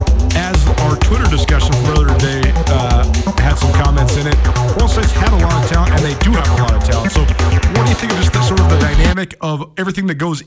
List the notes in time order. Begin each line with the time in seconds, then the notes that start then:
0.07 D2, kick, closed hi-hat, ride, shaker
0.19 F2, closed hi-hat, shaker
0.30 E2, open hi-hat, ride, shaker
0.43 closed hi-hat, shaker
0.54 kick, snare, closed hi-hat, ride, shaker
0.67 E2, snare, closed hi-hat, shaker
0.78 B2, snare, open hi-hat, ride, shaker
0.90 E2, closed hi-hat, shaker
1.01 E2, kick, snare, closed hi-hat, ride, shaker
1.13 F2, snare, closed hi-hat, shaker
1.25 E2, kick, open hi-hat, ride, shaker
1.38 E2, shaker
1.49 kick, snare, closed hi-hat, ride, shaker
1.61 E2, closed hi-hat, shaker
1.72 B2, open hi-hat, ride, shaker
1.84 E2, snare, closed hi-hat, shaker
1.96 E2, kick, closed hi-hat, ride, shaker
2.08 E2, snare, closed hi-hat, shaker
2.20 E3, open hi-hat, ride, shaker
2.32 closed hi-hat, shaker
2.43 G3, kick, snare, closed hi-hat, ride, shaker
2.56 E3, snare, closed hi-hat, shaker
2.67 E2, open hi-hat, ride, shaker
2.79 B2, closed hi-hat, shaker
2.90 D2, kick, closed hi-hat, ride, shaker
3.03 closed hi-hat, shaker
3.14 E2, open hi-hat, ride, shaker
3.27 G3, shaker
3.38 D2, kick, snare, closed hi-hat, ride, shaker
3.50 E2, closed hi-hat, shaker
3.61 E2, open hi-hat, ride, shaker
3.74 F2, closed hi-hat, shaker
3.85 D2, kick, closed hi-hat, ride, shaker
3.97 B2, closed hi-hat, shaker
4.08 E2, open hi-hat, ride, shaker
4.21 closed hi-hat, shaker
4.32 kick, snare, closed hi-hat, ride, shaker
4.44 E2, snare, closed hi-hat, shaker
4.56 B2, open hi-hat, ride, shaker
4.68 E2, closed hi-hat, shaker
4.79 E2, kick, closed hi-hat, ride, shaker
4.91 F2, snare, closed hi-hat, shaker
5.03 E2, kick, open hi-hat, ride, shaker
5.16 E2, shaker
5.27 kick, snare, closed hi-hat, ride, shaker
5.39 E2, closed hi-hat, shaker
5.50 B2, open hi-hat, ride, shaker
5.63 E2, snare, closed hi-hat, shaker
5.74 E2, kick, closed hi-hat, ride, shaker
5.86 E2, snare, closed hi-hat, shaker
5.97 E3, open hi-hat, ride, shaker
6.10 closed hi-hat, shaker
6.21 G3, kick, snare, closed hi-hat, ride, shaker
6.34 E3, snare, closed hi-hat, shaker
6.45 E2, open hi-hat, ride, shaker
6.57 B2, closed hi-hat, shaker
6.68 D2, kick, closed hi-hat, ride, shaker
6.80 closed hi-hat, shaker
6.92 E2, open hi-hat, shaker
7.04 G3, shaker
7.16 D2, kick, snare, closed hi-hat, ride, shaker
7.28 E2, closed hi-hat, shaker
7.39 E2, snare, open hi-hat, ride, shaker
7.52 F2, closed hi-hat, shaker
7.63 D2, closed hi-hat, ride, shaker
7.75 B2, snare, closed hi-hat, ride, shaker
7.86 E2, open hi-hat, shaker
7.99 closed hi-hat, ride, shaker
8.10 snare, closed hi-hat, ride, shaker
8.23 E2, closed hi-hat, shaker
8.34 B2, open hi-hat, ride, shaker
8.46 E2, closed hi-hat, shaker
8.57 E2, closed hi-hat, ride, reverse cymbal, shaker
8.70 F2, snare, closed hi-hat, shaker
8.81 E2, snare, open hi-hat, ride, shaker
8.93 E1, closed hi-hat, shaker
9.04 D2, snare, closed hi-hat, ride, shaker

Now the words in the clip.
as our Twitter discussion from earlier today uh, had some comments in it, Portland State's had a lot of talent, and they do have a lot of talent. So, what do you think of just the, sort of the dynamic of everything that goes